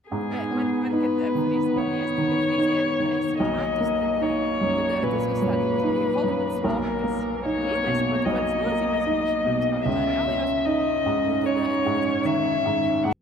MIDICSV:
0, 0, Header, 1, 4, 480
1, 0, Start_track
1, 0, Key_signature, 5, "minor"
1, 0, Tempo, 819672
1, 62, Time_signature, 4, 2, 24, 8
1, 3422, Tempo, 801068
1, 7787, End_track
2, 0, Start_track
2, 0, Title_t, "Violin"
2, 0, Program_c, 0, 40
2, 61, Note_on_c, 0, 68, 50
2, 526, Note_off_c, 0, 68, 0
2, 549, Note_on_c, 0, 71, 55
2, 1035, Note_on_c, 0, 73, 69
2, 1044, Note_off_c, 0, 71, 0
2, 1979, Note_off_c, 0, 73, 0
2, 1982, Note_on_c, 0, 75, 54
2, 2469, Note_on_c, 0, 73, 60
2, 2478, Note_off_c, 0, 75, 0
2, 2945, Note_on_c, 0, 71, 63
2, 2954, Note_off_c, 0, 73, 0
2, 3904, Note_on_c, 0, 70, 57
2, 3913, Note_off_c, 0, 71, 0
2, 4384, Note_off_c, 0, 70, 0
2, 4387, Note_on_c, 0, 73, 70
2, 4864, Note_on_c, 0, 75, 66
2, 4873, Note_off_c, 0, 73, 0
2, 5819, Note_off_c, 0, 75, 0
2, 5822, Note_on_c, 0, 76, 67
2, 6305, Note_on_c, 0, 75, 73
2, 6314, Note_off_c, 0, 76, 0
2, 6787, Note_on_c, 0, 73, 70
2, 6796, Note_off_c, 0, 75, 0
2, 7266, Note_on_c, 0, 76, 72
2, 7275, Note_off_c, 0, 73, 0
2, 7731, Note_on_c, 0, 78, 72
2, 7740, Note_off_c, 0, 76, 0
2, 7787, Note_off_c, 0, 78, 0
2, 7787, End_track
3, 0, Start_track
3, 0, Title_t, "Cello"
3, 0, Program_c, 1, 42
3, 69, Note_on_c, 1, 59, 41
3, 1966, Note_off_c, 1, 59, 0
3, 1993, Note_on_c, 1, 58, 44
3, 3882, Note_off_c, 1, 58, 0
3, 3906, Note_on_c, 1, 58, 41
3, 5831, Note_on_c, 1, 61, 47
3, 5840, Note_off_c, 1, 58, 0
3, 7744, Note_off_c, 1, 61, 0
3, 7757, Note_on_c, 1, 58, 50
3, 7787, Note_off_c, 1, 58, 0
3, 7787, End_track
4, 0, Start_track
4, 0, Title_t, "Felt piano"
4, 0, Program_c, 2, 0
4, 68, Note_on_c, 2, 44, 36
4, 169, Control_c, 2, 64, 127
4, 299, Note_on_c, 2, 59, 29
4, 544, Note_on_c, 2, 63, 35
4, 694, Note_off_c, 2, 59, 0
4, 790, Note_on_c, 2, 51, 34
4, 934, Note_off_c, 2, 63, 0
4, 1013, Note_off_c, 2, 44, 0
4, 1031, Note_on_c, 2, 59, 30
4, 1175, Note_off_c, 2, 51, 0
4, 1274, Note_on_c, 2, 51, 35
4, 1416, Note_off_c, 2, 59, 0
4, 1513, Note_on_c, 2, 63, 33
4, 1656, Note_off_c, 2, 51, 0
4, 1756, Note_on_c, 2, 51, 31
4, 1892, Note_off_c, 2, 63, 0
4, 1989, Note_off_c, 2, 51, 0
4, 1990, Note_on_c, 2, 35, 42
4, 1997, Control_c, 2, 64, 0
4, 2081, Control_c, 2, 64, 127
4, 2227, Note_on_c, 2, 58, 33
4, 2464, Note_on_c, 2, 63, 33
4, 2607, Note_off_c, 2, 58, 0
4, 2701, Note_on_c, 2, 42, 34
4, 2847, Note_off_c, 2, 63, 0
4, 2921, Note_off_c, 2, 35, 0
4, 2942, Note_on_c, 2, 46, 33
4, 3086, Note_off_c, 2, 42, 0
4, 3174, Note_on_c, 2, 42, 33
4, 3326, Note_off_c, 2, 46, 0
4, 3415, Note_on_c, 2, 63, 31
4, 3562, Note_off_c, 2, 42, 0
4, 3657, Note_on_c, 2, 42, 31
4, 3803, Note_off_c, 2, 63, 0
4, 3900, Note_off_c, 2, 42, 0
4, 3900, Note_on_c, 2, 35, 44
4, 3914, Control_c, 2, 64, 0
4, 3994, Control_c, 2, 64, 127
4, 4137, Note_on_c, 2, 58, 32
4, 4385, Note_on_c, 2, 63, 36
4, 4525, Note_off_c, 2, 58, 0
4, 4633, Note_on_c, 2, 47, 35
4, 4772, Note_off_c, 2, 63, 0
4, 4843, Note_off_c, 2, 35, 0
4, 4870, Note_on_c, 2, 35, 37
4, 5018, Note_off_c, 2, 47, 0
4, 5109, Note_on_c, 2, 58, 36
4, 5350, Note_on_c, 2, 63, 36
4, 5492, Note_off_c, 2, 58, 0
4, 5586, Note_on_c, 2, 47, 35
4, 5734, Note_off_c, 2, 63, 0
4, 5808, Note_off_c, 2, 35, 0
4, 5826, Note_on_c, 2, 37, 46
4, 5829, Note_off_c, 2, 47, 0
4, 5843, Control_c, 2, 64, 0
4, 5938, Control_c, 2, 64, 127
4, 6070, Note_on_c, 2, 61, 35
4, 6308, Note_on_c, 2, 63, 42
4, 6456, Note_off_c, 2, 61, 0
4, 6547, Note_on_c, 2, 44, 41
4, 6692, Note_off_c, 2, 63, 0
4, 6763, Note_off_c, 2, 37, 0
4, 6793, Note_on_c, 2, 61, 37
4, 6930, Note_off_c, 2, 44, 0
4, 7028, Note_on_c, 2, 44, 42
4, 7173, Note_off_c, 2, 61, 0
4, 7260, Note_on_c, 2, 51, 38
4, 7410, Note_off_c, 2, 44, 0
4, 7503, Note_on_c, 2, 44, 39
4, 7645, Note_off_c, 2, 51, 0
4, 7730, Note_off_c, 2, 44, 0
4, 7739, Note_on_c, 2, 44, 48
4, 7754, Control_c, 2, 64, 0
4, 7787, Note_off_c, 2, 44, 0
4, 7787, End_track
0, 0, End_of_file